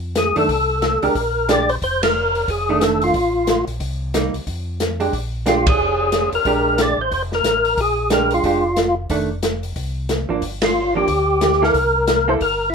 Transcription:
0.00 0.32 F2 medium
0.15 0.36 G#4 medium
0.15 snare medium
0.15 closed hi-hat soft
0.36 0.48 F#2 medium
0.36 0.48 D#3 medium
0.36 0.48 A3 medium
0.36 0.48 D4 medium
0.36 1.06 A4 medium
0.36 open hi-hat soft
0.49 0.99 C2 medium
0.49 kick soft
0.49 open hi-hat soft
0.82 snare medium
0.82 closed hi-hat soft
1.02 1.09 C2 soft
1.02 1.14 G#3 soft
1.02 1.15 D4 medium
1.02 1.15 G4 medium
1.02 1.51 A#4 medium
1.02 open hi-hat soft
1.15 1.78 A#1 medium
1.15 kick soft
1.15 open hi-hat soft
1.49 1.67 G#3 soft
1.49 1.67 D4 medium
1.49 1.68 G4 medium
1.49 1.71 D5 medium
1.49 snare medium
1.49 closed hi-hat soft
1.69 1.75 C5 medium
1.69 open hi-hat soft
1.82 2.45 F1 medium
1.82 2.02 C5 medium
1.82 kick soft
1.82 open hi-hat soft
2.03 2.50 A#4 medium
2.03 snare medium
2.03 ride medium
2.35 open hi-hat soft
2.48 3.11 F1 medium
2.48 2.83 G#4 medium
2.48 kick soft
2.48 open hi-hat soft
2.69 3.12 D#3 medium
2.69 3.13 A3 medium
2.69 3.13 D4 medium
2.81 3.03 A4 medium
2.81 snare medium
2.81 closed hi-hat soft
3.01 3.65 F4 medium
3.01 open hi-hat soft
3.14 3.64 A1 medium
3.14 kick soft
3.14 open hi-hat soft
3.47 snare medium
3.47 closed hi-hat soft
3.67 3.80 A#1 medium
3.67 open hi-hat soft
3.80 4.30 C2 medium
3.80 kick soft
3.80 open hi-hat soft
4.14 4.32 G3 medium
4.14 4.33 A#3 medium
4.14 4.33 D#4 medium
4.14 snare medium
4.14 closed hi-hat soft
4.33 4.40 C2 soft
4.33 open hi-hat soft
4.47 5.10 F2 medium
4.47 kick soft
4.47 open hi-hat soft
4.80 snare medium
4.80 closed hi-hat soft
5.00 5.12 G#3 soft
5.00 5.12 D4 soft
5.00 5.12 G4 medium
5.00 open hi-hat soft
5.13 5.76 A#1 medium
5.13 kick soft
5.13 open hi-hat soft
5.46 5.64 G#3 soft
5.46 5.65 D4 medium
5.46 5.66 F4 medium
5.46 5.65 G4 medium
5.46 snare medium
5.46 closed hi-hat soft
5.67 6.30 G#4 medium
5.67 kick medium
5.67 ride medium
5.79 6.29 F1 medium
6.12 snare medium
6.12 closed hi-hat soft
6.32 6.39 F1 soft
6.32 6.81 A#4 medium
6.32 open hi-hat soft
6.45 6.95 A#1 medium
6.45 6.95 G#3 medium
6.45 6.96 D4 medium
6.45 6.96 G4 medium
6.45 kick soft
6.45 open hi-hat soft
6.78 7.01 D5 medium
6.78 snare medium
6.78 closed hi-hat medium
6.98 7.10 A1 medium
6.98 7.13 C5 medium
7.11 7.42 F1 medium
7.11 7.23 C5 medium
7.11 kick soft
7.11 open hi-hat soft
7.32 7.80 A#4 medium
7.32 snare soft
7.44 7.75 A1 medium
7.44 snare medium
7.44 closed hi-hat soft
7.65 open hi-hat soft
7.77 8.40 A#1 medium
7.77 8.10 G#4 medium
7.77 kick soft
7.77 open hi-hat soft
8.10 8.43 G#3 soft
8.10 8.43 D4 soft
8.10 8.44 G4 medium
8.10 8.33 A#4 medium
8.10 snare medium
8.10 closed hi-hat soft
8.31 8.95 F4 medium
8.31 open hi-hat soft
8.43 9.07 F1 medium
8.43 8.63 G#3 soft
8.43 8.63 D4 soft
8.43 8.63 G4 medium
8.43 kick soft
8.43 open hi-hat soft
8.76 snare medium
8.76 closed hi-hat soft
9.10 9.73 F1 medium
9.10 9.29 D#3 medium
9.10 9.29 A3 medium
9.10 9.29 D4 medium
9.10 kick soft
9.10 open hi-hat soft
9.43 snare medium
9.43 closed hi-hat medium
9.63 open hi-hat soft
9.76 10.26 C2 medium
9.76 kick soft
9.76 open hi-hat soft
10.09 snare medium
10.09 closed hi-hat soft
10.29 10.41 G#1 medium
10.29 10.41 F3 medium
10.29 10.41 A#3 medium
10.29 10.41 D4 medium
10.42 11.05 G1 medium
10.42 kick soft
10.42 open hi-hat soft
10.62 10.94 F4 medium
10.62 snare medium
10.62 ride medium
10.95 11.07 F3 medium
10.95 11.07 A#3 medium
10.95 11.08 D4 medium
10.95 11.64 G4 loud
11.08 11.71 D2 medium
11.08 kick soft
11.08 open hi-hat soft
11.41 snare medium
11.41 closed hi-hat soft
11.53 snare soft
11.62 11.73 A#3 medium
11.62 11.74 E4 medium
11.62 11.74 A4 medium
11.62 12.30 A#4 loud
11.62 snare soft
11.74 12.37 C2 medium
11.74 kick soft
11.74 open hi-hat soft
12.07 snare medium
12.07 closed hi-hat soft
12.28 12.39 A#3 medium
12.28 12.40 E4 medium
12.28 12.40 A4 medium
12.28 12.35 C5 loud
12.40 12.74 G1 medium
12.40 12.70 A#4 medium
12.40 kick soft
12.40 open hi-hat soft
12.70 12.74 E4 medium

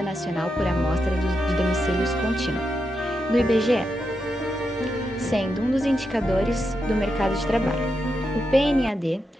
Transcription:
0.00 0.52 D#2 medium
0.00 0.53 D#3 medium
0.00 0.52 A#3 medium
0.00 0.53 G4 medium
0.00 0.55 G4 loud
0.16 0.27 F4 medium
0.36 0.48 D#4 medium
0.36 0.98 D#5 medium
0.55 3.35 C2 medium
0.55 3.37 C3 medium
0.55 3.37 A#3 medium
0.55 0.68 D#4 medium
0.55 3.37 D#4 medium
0.55 3.35 G4 loud
0.77 1.00 C4 medium
0.96 1.34 G5 medium
1.17 1.29 D#4 medium
1.35 1.49 D4 medium
1.35 1.78 D#5 medium
1.57 1.69 D#4 medium
1.75 1.89 D4 medium
1.75 2.18 F5 medium
1.98 2.22 C4 medium
2.15 2.54 G5 loud
2.38 2.50 C4 medium
2.55 2.82 D#4 medium
2.55 2.94 F5 medium
2.96 3.11 F4 medium
2.96 3.39 D#5 medium
2.96 3.56 G6 medium
3.19 3.31 D#4 medium
3.37 6.18 G1 medium
3.37 6.19 A#2 medium
3.37 6.19 A#3 medium
3.37 6.19 G4 medium
3.37 3.51 G4 medium
3.37 5.97 A#4 loud
3.37 3.94 D5 medium
3.43 4.57 C7 medium
3.59 3.82 D4 medium
3.99 4.11 D#4 medium
3.99 4.20 C5 medium
4.20 4.32 D4 medium
4.20 4.76 D5 medium
4.40 4.52 D#4 medium
4.60 4.72 D4 medium
4.80 5.04 C4 medium
4.80 5.95 A6 medium
5.21 5.32 C4 medium
5.41 5.64 D4 medium
5.80 5.93 D#4 medium
5.80 6.23 G5 medium
6.02 6.13 D4 medium
6.21 8.88 F1 medium
6.21 8.88 D#3 medium
6.21 8.88 A#3 medium
6.21 6.34 F4 medium
6.21 8.88 F4 medium
6.21 8.88 A#4 medium
6.21 6.78 F5 medium
6.42 6.65 C4 medium
6.82 6.94 D#4 medium
6.82 7.03 G5 medium
7.02 7.14 D4 medium
7.02 7.40 F5 medium
7.08 8.22 D#6 medium
7.22 7.34 D#4 medium
7.42 7.54 D4 medium
7.42 7.84 D#5 medium
7.62 7.86 C4 medium
7.82 8.24 A#5 loud
8.04 8.15 C4 medium
8.23 8.47 D#4 medium
8.23 8.65 A5 medium
8.64 8.76 F4 medium
8.64 8.88 G5 medium
8.84 8.88 D4 medium

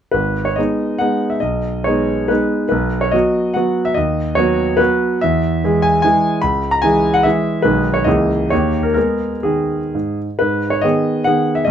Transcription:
0.12 0.57 G#1 soft
0.12 0.45 B4 medium
0.45 0.57 C#5 medium
0.56 0.97 G#3 soft
0.56 0.98 B3 soft
0.56 0.98 D#4 soft
0.56 1.00 D#5 medium
0.98 1.38 G#3 soft
0.98 1.38 B3 soft
0.98 1.38 D#4 soft
0.98 1.31 F#5 medium
1.30 1.41 E5 soft
1.40 1.85 B1 soft
1.40 1.85 D#5 medium
1.84 2.26 G#3 soft
1.84 2.26 B3 soft
1.84 2.26 D#4 soft
1.84 2.29 C#5 medium
2.28 2.67 G#3 soft
2.28 2.67 B3 soft
2.28 2.67 D#4 soft
2.28 2.67 B4 medium
2.69 3.12 B1 soft
2.69 3.01 B4 medium
3.01 3.13 C#5 medium
3.11 3.53 F#3 soft
3.11 3.53 B3 soft
3.11 3.53 F#4 soft
3.11 3.55 D#5 medium
3.54 3.93 F#3 soft
3.54 3.93 B3 soft
3.54 3.93 F#4 soft
3.54 3.86 F#5 medium
3.85 3.96 E5 medium
3.94 4.36 D#2 soft
3.94 4.36 D#5 medium
4.35 4.75 F#3 soft
4.35 4.75 B3 soft
4.35 4.75 F#4 soft
4.35 4.78 C#5 medium
4.77 5.19 F#3 soft
4.77 5.19 B3 soft
4.77 5.19 F#4 soft
4.77 5.21 B4 medium
5.21 5.62 E2 soft
5.21 5.83 E5 medium
5.64 6.01 E3 soft
5.64 6.01 G#3 soft
5.64 6.01 G#4 soft
5.82 6.01 G#5 medium
6.02 6.39 E3 soft
6.02 6.40 G#3 soft
6.02 6.40 G#4 soft
6.02 6.42 G#5 medium
6.42 6.82 C#2 soft
6.42 6.72 B5 medium
6.71 6.83 A#5 medium
6.82 7.21 E3 soft
6.82 7.21 G#3 soft
6.82 7.22 G#4 soft
6.82 7.14 G#5 medium
7.14 7.24 F#5 medium
7.23 7.60 E3 soft
7.23 7.61 G#3 soft
7.23 7.61 G#4 soft
7.23 7.63 E5 medium
7.62 8.05 B1 soft
7.62 8.03 D#3 soft
7.62 8.03 G#3 soft
7.62 8.03 G#4 soft
7.62 7.94 B4 medium
7.94 8.06 C#5 medium
8.04 8.51 C#2 medium
8.04 8.48 E3 soft
8.04 8.48 A#3 soft
8.04 8.48 G#4 soft
8.04 8.51 D#5 medium
8.50 8.95 D#2 soft
8.50 8.92 D#3 soft
8.50 8.93 A#3 soft
8.50 8.93 G4 soft
8.50 8.84 C#5 medium
8.83 8.93 A#4 soft
8.94 9.31 G#3 soft
8.94 9.35 B3 soft
8.94 9.35 G#4 soft
8.94 9.44 A#4 medium
9.43 9.80 D#3 soft
9.43 10.17 G#4 soft
9.95 10.27 G#2 soft
10.39 10.83 G#2 soft
10.39 10.72 B4 medium
10.70 10.83 C#5 medium
10.81 11.22 D#3 soft
10.81 11.23 B3 soft
10.81 11.23 G#4 soft
10.81 11.25 D#5 medium
11.24 11.63 D#3 soft
11.24 11.62 B3 soft
11.24 11.63 G#4 soft
11.24 11.55 F#5 medium
11.55 11.66 E5 medium
11.65 11.71 B1 soft
11.65 11.71 D#5 medium

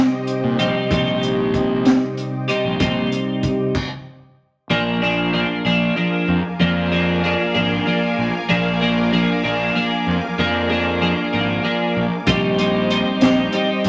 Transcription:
0.00 0.57 C3 medium
0.00 0.61 G3 medium
0.00 0.60 C4 medium
0.00 0.59 D#4 medium
0.00 0.59 G4 medium
0.00 3.72 C5 medium
0.00 3.72 D#5 medium
0.00 3.72 G5 medium
0.00 3.71 D6 medium
0.27 closed hi-hat medium
0.44 0.56 A#2 medium
0.59 0.72 A#1 medium
0.59 0.89 C3 medium
0.59 0.91 G3 medium
0.59 0.92 C4 medium
0.59 0.93 D#4 medium
0.59 0.94 G4 medium
0.59 closed hi-hat medium
0.91 1.91 A#1 medium
0.91 2.47 C3 medium
0.91 2.47 G3 medium
0.91 2.48 C4 medium
0.91 2.48 D#4 medium
0.91 2.47 G4 medium
0.91 kick loud
0.91 closed hi-hat medium
1.23 closed hi-hat medium
1.54 kick medium
1.54 closed hi-hat medium
1.85 snare loud
1.85 closed hi-hat medium
2.17 closed hi-hat medium
2.48 2.78 C3 medium
2.48 2.79 G3 medium
2.48 2.79 C4 medium
2.48 2.79 D#4 medium
2.48 2.78 G4 medium
2.48 closed hi-hat medium
2.64 2.77 A#1 medium
2.79 3.05 A#1 medium
2.79 3.73 C3 medium
2.79 3.73 G3 medium
2.79 3.74 C4 medium
2.79 3.74 D#4 medium
2.79 3.74 G4 medium
2.79 kick loud
2.79 closed hi-hat medium
3.12 closed hi-hat medium
3.43 kick medium
3.43 closed hi-hat medium
3.75 kick medium
3.75 crash medium
4.69 5.45 A#1 loud
4.69 5.02 F3 medium
4.69 5.01 A#3 medium
4.69 5.01 D4 medium
4.69 5.01 G#4 medium
4.69 12.23 A#4 medium
4.69 12.23 F5 medium
4.69 12.23 G#5 medium
4.69 13.89 D6 medium
5.02 5.32 F3 medium
5.02 5.32 A#3 medium
5.02 5.33 D4 medium
5.02 5.33 G#4 medium
5.33 5.65 F3 medium
5.33 5.65 A#3 medium
5.33 5.64 D4 medium
5.33 5.64 G#4 medium
5.65 5.90 A#1 medium
5.65 5.95 F3 medium
5.65 5.95 A#3 medium
5.65 5.95 D4 medium
5.65 5.96 G#4 medium
5.96 6.37 F3 medium
5.96 6.37 A#3 medium
5.96 6.37 D4 medium
5.96 6.38 G#4 medium
6.28 6.40 F2 medium
6.60 7.35 F2 loud
6.60 6.91 F3 medium
6.60 6.91 A#3 medium
6.60 6.91 D4 medium
6.60 6.91 G#4 medium
6.92 7.22 F3 medium
6.92 7.23 A#3 medium
6.92 7.23 D4 medium
6.92 7.23 G#4 medium
7.24 7.54 F3 medium
7.24 7.54 A#3 medium
7.24 7.54 D4 medium
7.24 7.53 G#4 medium
7.54 7.80 G#1 medium
7.54 7.85 F3 medium
7.54 7.85 A#3 medium
7.54 7.86 D4 medium
7.54 7.86 G#4 medium
7.86 8.27 F3 medium
7.86 8.27 A#3 medium
7.86 8.27 D4 medium
7.86 8.27 G#4 medium
8.18 8.30 A#1 medium
8.49 9.24 A#1 medium
8.49 8.80 F3 medium
8.49 8.80 A#3 medium
8.49 8.80 D4 medium
8.49 8.80 G#4 medium
8.81 9.11 F3 medium
8.81 9.11 A#3 medium
8.81 9.11 D4 medium
8.81 9.12 G#4 medium
9.12 9.44 F3 medium
9.12 9.44 A#3 medium
9.12 9.43 D4 medium
9.12 9.43 G#4 medium
9.44 9.69 A#1 medium
9.44 9.74 F3 medium
9.44 9.74 A#3 medium
9.44 9.75 D4 medium
9.44 9.75 G#4 medium
9.75 10.16 F3 medium
9.75 10.16 A#3 medium
9.75 10.17 D4 medium
9.75 10.17 G#4 medium
10.07 10.19 F2 medium
10.38 11.13 F2 loud
10.38 10.70 F3 medium
10.38 10.69 A#3 medium
10.38 10.69 D4 medium
10.38 10.69 G#4 medium
10.70 11.00 F3 medium
10.70 11.00 A#3 medium
10.70 11.01 D4 medium
10.70 11.01 G#4 medium
11.01 11.32 F3 medium
11.01 11.32 A#3 medium
11.01 11.32 D4 medium
11.01 11.31 G#4 medium
11.33 11.58 G#1 medium
11.33 11.62 F3 medium
11.33 11.63 A#3 medium
11.33 11.63 D4 medium
11.33 11.63 G#4 medium
11.63 12.05 F3 medium
11.63 12.05 A#3 medium
11.63 12.05 D4 medium
11.63 12.05 G#4 medium
11.96 12.09 A#1 loud
12.27 13.02 A#1 loud
12.27 12.59 G3 medium
12.27 12.58 C4 medium
12.27 12.58 D#4 medium
12.27 12.58 G4 medium
12.27 13.89 C5 medium
12.27 13.89 D#5 medium
12.27 13.89 G5 medium
12.27 kick loud
12.27 closed hi-hat medium
12.58 12.89 G3 medium
12.58 12.90 C4 medium
12.58 12.90 D#4 medium
12.58 12.90 G4 medium
12.58 closed hi-hat medium
12.90 13.22 G3 medium
12.90 13.21 C4 medium
12.90 13.21 D#4 medium
12.90 13.21 G4 medium
12.90 closed hi-hat medium
13.21 13.47 A#1 medium
13.21 13.52 G3 medium
13.21 13.53 C4 medium
13.21 13.53 D#4 medium
13.21 13.53 G4 medium
13.21 snare medium
13.21 closed hi-hat medium
13.52 13.89 G3 medium
13.52 13.89 C4 medium
13.52 13.89 D#4 medium
13.52 13.89 G4 medium
13.52 closed hi-hat medium
13.84 13.89 G2 medium
13.84 closed hi-hat medium

